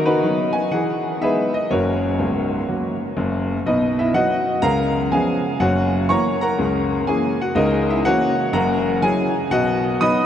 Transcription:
0.00 0.16 D#3 medium
0.00 0.07 D#4 medium
0.00 0.07 F#4 medium
0.00 0.25 A#4 medium
0.06 0.23 D#4 medium
0.06 0.51 F#4 medium
0.06 0.54 B4 medium
0.24 0.51 F#3 soft
0.24 0.51 B3 soft
0.24 0.51 D#4 soft
0.53 0.72 G#5 medium
0.71 1.13 E3 medium
0.71 1.00 G#4 soft
0.71 1.21 F#5 medium
1.21 1.48 G#3 soft
1.21 1.48 B3 soft
1.21 1.49 D#4 medium
1.21 1.52 G#4 medium
1.21 1.53 B4 medium
1.21 1.54 E5 medium
1.54 1.70 D#5 medium
1.71 2.10 F#1 medium
1.71 2.09 F#2 medium
1.71 2.67 F#4 medium
1.71 3.14 A#4 medium
1.71 3.17 C#5 medium
2.19 2.58 C#1 medium
2.19 2.58 C#2 medium
2.68 2.95 F#3 soft
2.68 2.95 A#3 soft
2.68 2.95 F#4 soft
3.17 3.56 F#1 medium
3.17 3.56 F#2 medium
3.66 4.07 B1 medium
3.66 4.07 B2 medium
3.66 3.97 D#4 soft
3.66 3.97 B4 soft
3.66 3.98 D#5 medium
3.99 4.14 E4 medium
3.99 4.15 E5 medium
4.14 4.41 F#3 soft
4.14 4.41 B3 soft
4.14 4.41 D#4 soft
4.14 4.60 F#4 medium
4.14 4.60 D#5 medium
4.14 4.63 F#5 medium
4.62 5.04 C#2 medium
4.62 5.04 C#3 medium
4.62 5.09 A#4 medium
4.62 5.09 F5 medium
4.62 5.11 A#5 loud
5.12 5.39 F3 soft
5.12 5.39 B3 soft
5.12 5.39 C#4 soft
5.12 5.58 G#4 medium
5.12 5.58 F5 medium
5.12 5.61 G#5 medium
5.59 6.02 F#1 medium
5.59 6.02 F#2 medium
5.59 6.07 F#4 medium
5.59 6.07 C#5 medium
5.59 6.09 F#5 medium
6.09 6.36 E3 soft
6.09 6.36 A#3 soft
6.09 6.36 C#4 soft
6.09 6.40 C#5 medium
6.09 6.40 A#5 medium
6.09 6.42 C#6 medium
6.41 7.04 A#4 medium
6.41 7.04 F#5 medium
6.41 7.07 A#5 medium
6.58 7.00 C#2 medium
6.58 7.00 C#3 medium
7.07 7.34 E3 soft
7.07 7.34 A#3 soft
7.07 7.34 C#4 soft
7.07 7.38 G#4 medium
7.07 7.40 G#5 medium
7.41 7.56 F#4 soft
7.41 7.57 F#5 medium
7.55 7.97 C#2 medium
7.55 7.97 C#3 medium
7.55 7.87 D#4 medium
7.55 7.87 A#4 medium
7.55 7.88 D#5 medium
7.90 8.05 E4 medium
7.90 8.06 E5 medium
8.05 8.32 E3 soft
8.05 8.32 A#3 soft
8.05 8.33 C#4 medium
8.05 8.51 F#4 medium
8.05 8.51 C#5 medium
8.05 8.53 F#5 loud
8.53 8.95 F#1 medium
8.53 8.95 F#2 medium
8.53 9.00 A#4 medium
8.53 9.00 F#5 medium
8.53 9.02 A#5 medium
9.02 9.29 F#3 soft
9.02 9.29 C#4 medium
9.02 9.30 E4 soft
9.02 9.49 G#4 medium
9.02 9.51 G#5 medium
9.51 9.92 B1 medium
9.51 9.93 B2 medium
9.51 9.97 F#4 medium
9.51 9.97 D#5 medium
9.51 10.00 F#5 medium
10.01 10.25 F#3 soft
10.01 10.25 B3 medium
10.01 10.25 D#4 medium
10.01 10.25 D#5 medium
10.01 10.25 B5 medium
10.01 10.25 D#6 loud

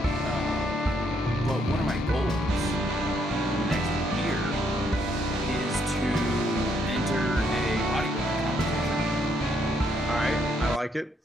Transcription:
0.00 0.43 D2 loud
0.00 0.44 A2 loud
0.00 0.04 A4 medium
0.00 1.27 D5 medium
0.04 0.69 B0 medium
0.04 0.44 D3 loud
0.04 1.68 D4 loud
0.04 0.86 A4 loud
0.04 kick loud
0.04 ride loud
0.44 0.84 D2 loud
0.44 0.84 A2 loud
0.44 0.85 D3 loud
0.44 ride medium
0.85 1.50 F#1 medium
0.85 1.25 D2 medium
0.85 1.25 A2 medium
0.85 1.25 D3 loud
0.85 1.27 A4 medium
0.85 kick medium
0.85 ride medium
1.26 1.65 D2 medium
1.26 1.66 A2 medium
1.26 1.66 D3 loud
1.26 3.74 D5 medium
1.26 high tom medium
1.47 snare medium
1.66 2.00 B0 medium
1.66 2.07 D2 medium
1.66 2.07 A2 medium
1.66 2.08 D3 medium
1.66 mid tom medium
1.87 snare medium
2.08 2.41 A1 loud
2.08 2.47 D2 medium
2.08 2.47 A2 medium
2.08 2.47 D3 medium
2.08 2.51 C#4 medium
2.08 2.50 B4 medium
2.08 floor tom loud
2.28 snare loud
2.48 3.13 B0 medium
2.48 2.88 G2 medium
2.48 2.88 D3 loud
2.48 2.89 G3 loud
2.48 3.34 D4 medium
2.48 kick loud
2.48 crash loud
2.89 3.28 G2 medium
2.89 3.29 D3 medium
2.89 3.30 G3 loud
2.89 4.93 B4 medium
2.89 ride medium
3.29 3.63 B1 medium
3.29 3.69 G2 medium
3.29 3.70 D3 loud
3.29 3.70 G3 loud
3.29 3.73 C#4 medium
3.29 ride medium
3.71 4.04 E1 loud
3.71 4.10 G2 loud
3.71 4.11 D3 loud
3.71 4.11 G3 loud
3.71 4.54 B3 medium
3.71 4.11 E5 loud
3.71 snare loud
3.71 ride loud
4.11 4.44 A1 loud
4.11 4.51 G2 medium
4.11 4.52 D3 loud
4.11 4.52 G3 medium
4.11 6.14 D5 medium
4.11 ride medium
4.52 4.85 B0 loud
4.52 4.92 G2 medium
4.52 4.92 D3 medium
4.52 4.93 G3 loud
4.52 4.93 A3 medium
4.52 ride medium
4.93 5.57 B0 medium
4.93 5.32 G2 medium
4.93 5.33 D3 loud
4.93 5.33 G3 loud
4.93 7.00 B3 medium
4.93 5.73 B4 loud
4.93 kick loud
4.93 ride loud
5.33 5.73 G2 medium
5.33 5.74 D3 loud
5.33 5.74 G3 loud
5.33 ride medium
5.74 6.39 F#1 medium
5.74 6.13 G2 medium
5.74 6.14 D3 loud
5.74 6.14 G3 medium
5.74 6.13 B4 medium
5.74 ride medium
6.14 6.54 G2 medium
6.14 6.55 D3 medium
6.14 6.55 G3 loud
6.14 8.59 D5 medium
6.14 snare loud
6.14 ride loud
6.55 6.88 B0 loud
6.55 6.94 G2 medium
6.55 6.95 D3 loud
6.55 6.95 G3 medium
6.55 ride medium
6.96 7.29 A1 loud
6.96 7.34 G2 medium
6.96 7.35 D3 medium
6.96 7.35 G3 loud
6.96 7.38 D4 loud
6.96 7.37 B4 medium
6.96 ride medium
7.37 8.01 B0 medium
7.37 7.76 D2 loud
7.37 7.77 A2 loud
7.37 7.77 D3 loud
7.37 7.76 F#4 loud
7.37 kick loud
7.37 ride loud
7.77 8.17 D2 loud
7.77 8.18 A2 loud
7.77 8.18 D3 loud
7.77 8.17 F#4 loud
7.77 9.80 A4 medium
7.77 ride medium
8.18 8.50 B1 loud
8.18 8.57 D2 medium
8.18 8.58 A2 loud
8.18 8.59 D3 medium
8.18 8.57 E4 loud
8.18 ride medium
8.59 8.91 E1 loud
8.59 8.98 D2 medium
8.59 8.99 A2 loud
8.59 9.00 D3 loud
8.59 9.44 D4 loud
8.59 9.00 E5 medium
8.59 snare loud
8.59 ride loud
8.99 9.31 A1 loud
8.99 9.39 D2 loud
8.99 9.39 A2 loud
8.99 9.40 D3 loud
8.99 10.76 D6 medium
8.99 ride medium
9.40 9.72 B0 loud
9.40 9.79 D2 medium
9.40 9.79 A2 loud
9.40 9.80 D3 loud
9.40 9.82 C#4 medium
9.40 ride medium
9.80 10.45 B0 medium
9.80 10.19 D2 loud
9.80 10.20 A2 loud
9.80 10.20 D3 loud
9.80 10.59 D4 loud
9.80 10.61 A4 loud
9.80 kick loud
9.80 ride loud
10.20 10.60 D2 medium
10.20 10.61 A2 loud
10.20 10.62 D3 loud
10.20 ride medium
10.62 10.76 F#1 medium
10.62 10.76 D2 medium
10.62 10.76 A2 loud
10.62 10.76 D3 medium
10.62 10.76 E4 loud
10.62 10.76 A4 medium
10.62 kick medium
10.62 ride medium

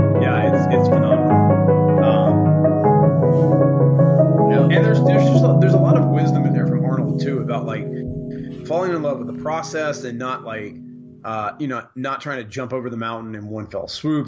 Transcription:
0.00 0.71 G#2 medium
0.00 0.91 D#3 medium
0.00 0.53 B3 medium
0.00 0.11 C#4 medium
0.00 1.89 C#4 medium
0.00 2.81 D#4 medium
0.00 5.88 G#4 medium
0.00 5.88 B4 medium
0.00 0.10 C#5 medium
0.00 2.81 F#5 medium
0.15 0.97 F#3 medium
0.15 0.43 B3 medium
0.15 0.42 B4 medium
0.34 0.97 G#3 loud
0.44 0.51 C#4 medium
0.44 0.51 C#5 medium
0.53 2.07 B3 medium
0.53 0.69 C#4 medium
0.53 0.68 C#5 medium
0.72 1.28 G#2 medium
0.72 0.88 B3 medium
0.72 0.88 B4 medium
0.92 1.48 D#3 medium
0.92 1.07 C#4 medium
0.92 1.07 C#5 medium
1.11 1.54 F#3 medium
1.11 1.27 D#4 medium
1.11 1.26 D#5 medium
1.30 2.25 G#2 loud
1.30 1.46 G#3 medium
1.30 1.45 G#4 medium
1.49 2.44 D#3 medium
1.49 1.65 C#4 medium
1.49 1.65 C#5 medium
1.68 2.50 F#3 medium
1.68 1.96 B3 medium
1.68 1.96 B4 medium
1.88 2.50 G#3 medium
1.98 2.05 C#4 medium
1.98 2.05 C#5 medium
2.07 3.41 B3 medium
2.07 2.22 C#4 medium
2.07 2.22 C#5 medium
2.26 2.89 G#2 medium
2.26 2.63 D#4 medium
2.26 2.62 D#5 medium
2.45 2.89 D#3 medium
2.64 2.89 F#3 medium
2.64 2.80 D#4 medium
2.64 2.80 D#5 medium
2.84 3.79 C#3 medium
2.84 2.99 G#3 medium
2.84 5.88 C#4 medium
2.84 2.99 G#4 loud
2.84 5.89 E5 medium
3.03 3.85 E3 medium
3.03 3.19 C#4 medium
3.03 3.18 C#5 medium
3.22 4.17 G#3 medium
3.22 3.50 B3 medium
3.22 3.50 B4 medium
3.41 4.95 B3 medium
3.52 3.59 C#4 medium
3.52 3.59 C#5 medium
3.61 5.14 C#4 medium
3.61 3.76 C#4 medium
3.61 3.76 C#5 medium
3.80 4.36 C#3 medium
3.80 3.96 B3 medium
3.80 3.95 B4 medium
3.99 4.43 E3 medium
3.99 4.15 C#4 medium
3.99 4.14 C#5 medium
4.19 4.75 G#3 medium
4.19 4.34 D#4 medium
4.19 4.34 D#5 medium
4.38 5.32 C#3 medium
4.38 4.54 G#3 medium
4.38 4.53 G#4 loud
4.57 5.39 E3 medium
4.57 4.73 C#4 medium
4.57 4.72 C#5 medium
4.76 5.71 G#3 medium
4.76 5.04 B3 medium
4.76 5.04 B4 medium
4.95 5.97 B3 medium
5.06 5.13 C#4 medium
5.06 5.13 C#5 medium
5.15 8.04 C#4 medium
5.15 5.31 C#4 medium
5.15 5.30 C#5 medium
5.34 5.97 C#3 medium
5.34 5.70 E4 medium
5.34 5.70 E5 medium
5.53 5.97 E3 medium
5.72 5.92 G#3 medium
5.72 5.88 E4 medium
5.72 5.88 E5 medium
5.86 10.42 D#3 medium
5.86 10.44 F#3 medium
5.92 10.46 G#3 medium
5.92 9.75 B3 medium
5.92 7.03 D#4 medium
5.92 9.75 F#4 medium
5.92 9.75 G#4 medium
5.92 9.75 D#5 medium
5.98 10.48 B3 medium

